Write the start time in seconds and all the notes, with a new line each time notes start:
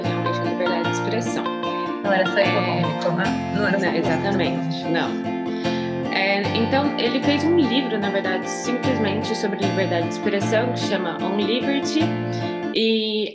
0.03 A#2 F3 A#3 D4 F4 D5
0.26 C5
0.44 F3 A#3 D4 F4
0.66 A#3 D4 F4 A#4
0.84 A#2 F3 A#3 D4 F4 A#4
1.24 F3 A#3 D4 F4
1.46 C5
1.63 F3 A#3 D4 F4 C5
1.86 A#3 D4 F4
2.04 F3 A#3 D4 F4 F5
2.26 A#3 D4 F4 A#4
2.43 A#2 F3 A#3 D4 F4 D5 A5
2.84 F3 A#3 D4 F4 C5 A#5
3.24 F2 C3 F3 A3 C4 F4
3.63 F3 A3 C4 F4
3.85 F3 A3 C4 F4
4.03 F2 C3 F3 A3 C4 F4
4.44 F3 A3 C4 F4
4.83 F3 A3 C4 F4
5.06 F3 A3 C4 F4
5.24 F3 A3 C4 F4
5.46 F3 A3 C4 F4
5.64 F2 C3 F3 A3 C4 F4
6.03 F3 A#3 D4 G4
6.43 G2 D3 F3 A#3 D4 G4
6.83 F3 A#3 D4 G4
7.05 F3 A#3 D4 G4
7.22 G2 D3 F3 A#3 D4 G4
7.62 F3 A#3 D4 G4
8.02 F3 A#3 D4 G4
8.24 F3 A#3 D4 G4
8.42 F3 A#3 D4 G4
8.64 F3 A#3 D4 G4
8.83 G2 D3 F3 A#3 D4 G4
9.21 F3 A#3 D4 G4
9.61 A#2 F3 A3 D4 F4
10.01 F3 A3 D4 F4
10.23 A3 D4 F4
10.41 A#2 F3 A3 D4 F4
10.80 F3 A3 D4 F4
11.19 F3 A3 D4 F4
11.41 A3 D4 F4
11.60 F3 A3 D4 F4
11.82 A3 D4 F4
12.00 A#2 F3 A3 D4 F4
12.40 F3 A3 D4 F4
12.63 A3 D4 F4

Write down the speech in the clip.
realmente à liberdade de expressão. Não era só é, econômico, é... né? Não era só não, Exatamente, não. É, então, ele fez um livro, na verdade, simplesmente sobre liberdade de expressão, que chama On Liberty, e